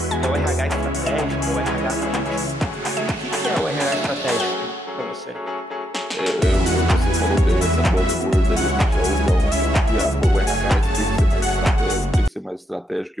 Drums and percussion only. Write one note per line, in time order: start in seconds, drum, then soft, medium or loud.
0.11 closed hi-hat medium
0.23 clap medium
0.23 closed hi-hat medium
0.35 closed hi-hat soft
0.47 open hi-hat loud
0.59 closed hi-hat medium
0.71 clap medium
0.71 closed hi-hat medium
0.83 closed hi-hat soft
0.95 open hi-hat loud
1.06 closed hi-hat medium
1.18 clap medium
1.18 closed hi-hat soft
1.30 closed hi-hat soft
1.42 open hi-hat loud
1.54 closed hi-hat medium
1.66 clap medium
1.66 closed hi-hat medium
1.78 closed hi-hat soft
1.90 open hi-hat loud
2.02 closed hi-hat medium
2.14 clap medium
2.14 closed hi-hat medium
2.26 closed hi-hat soft
2.37 open hi-hat loud
2.49 closed hi-hat medium
2.61 kick loud
2.61 clap medium
2.61 closed hi-hat medium
2.73 closed hi-hat soft
2.85 clap medium
2.85 open hi-hat loud
2.97 closed hi-hat medium
3.09 kick loud
3.09 clap medium
3.09 closed hi-hat medium
3.21 closed hi-hat soft
3.33 clap medium
3.33 open hi-hat loud
3.45 closed hi-hat soft
3.56 kick loud
3.56 clap medium
3.56 closed hi-hat medium
3.68 closed hi-hat soft
3.80 clap medium
3.80 open hi-hat loud
3.92 closed hi-hat medium
4.04 kick loud
4.04 clap medium
4.04 closed hi-hat medium
4.16 closed hi-hat soft
4.28 clap medium
4.28 open hi-hat loud
4.40 closed hi-hat medium
5.95 snare medium
6.10 snare medium
6.26 snare loud
6.42 kick loud
6.42 closed hi-hat medium
6.42 crash loud
6.42 shaker soft
6.54 closed hi-hat soft
6.54 shaker soft
6.66 open hi-hat loud
6.66 shaker medium
6.78 closed hi-hat soft
6.78 shaker soft
6.90 kick loud
6.90 clap loud
6.90 closed hi-hat medium
6.90 shaker soft
7.02 closed hi-hat soft
7.02 shaker soft
7.14 open hi-hat loud
7.14 shaker medium
7.26 closed hi-hat soft
7.26 shaker soft
7.37 kick loud
7.37 closed hi-hat medium
7.37 shaker soft
7.49 closed hi-hat soft
7.49 shaker soft
7.61 open hi-hat loud
7.61 shaker medium
7.73 closed hi-hat soft
7.73 shaker soft
7.85 kick loud
7.85 clap loud
7.85 closed hi-hat medium
7.85 shaker soft
7.97 closed hi-hat soft
7.97 shaker soft
8.09 open hi-hat loud
8.09 shaker medium
8.21 closed hi-hat soft
8.21 shaker soft
8.33 kick loud
8.33 closed hi-hat medium
8.33 shaker soft
8.45 closed hi-hat soft
8.45 shaker soft
8.56 open hi-hat loud
8.56 shaker medium
8.68 closed hi-hat soft
8.68 shaker soft
8.80 kick loud
8.80 clap loud
8.80 closed hi-hat medium
8.80 shaker soft
8.92 closed hi-hat soft
8.92 shaker soft
9.04 open hi-hat loud
9.04 shaker medium
9.17 shaker soft
9.28 kick loud
9.28 closed hi-hat medium
9.28 shaker soft
9.40 closed hi-hat soft
9.40 shaker soft
9.52 open hi-hat loud
9.52 shaker medium
9.64 closed hi-hat soft
9.64 shaker soft
9.75 kick loud
9.75 clap loud
9.75 closed hi-hat medium
9.75 shaker soft
9.87 closed hi-hat soft
9.87 shaker soft
9.99 open hi-hat loud
9.99 shaker medium
10.11 closed hi-hat soft
10.11 shaker soft
10.23 kick loud
10.23 closed hi-hat medium
10.23 shaker soft
10.35 closed hi-hat soft
10.35 shaker soft
10.47 open hi-hat loud
10.47 shaker medium
10.59 closed hi-hat soft
10.59 shaker soft
10.71 kick loud
10.71 clap loud
10.71 closed hi-hat medium
10.71 shaker soft
10.83 closed hi-hat soft
10.83 shaker soft
10.95 open hi-hat loud
10.95 shaker medium
11.07 shaker soft
11.18 kick loud
11.18 closed hi-hat medium
11.18 shaker soft
11.30 closed hi-hat soft
11.30 shaker soft
11.42 open hi-hat loud
11.42 shaker medium
11.54 closed hi-hat soft
11.54 shaker soft
11.66 kick loud
11.66 clap loud
11.66 closed hi-hat medium
11.66 shaker soft
11.78 closed hi-hat soft
11.78 shaker soft
11.90 open hi-hat loud
11.90 shaker medium
12.02 closed hi-hat soft
12.02 shaker soft
12.14 kick loud
12.14 closed hi-hat medium
12.14 shaker soft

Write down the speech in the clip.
Que é o RH estratégico ou RH analítico. E o que, que é o RH estratégico? para você? Você falou bem, essa buzzword aí a gente já ouve há algum tempo de ah, pô, o RH tem que ser mais estratégico, tem que ser mais estratégico.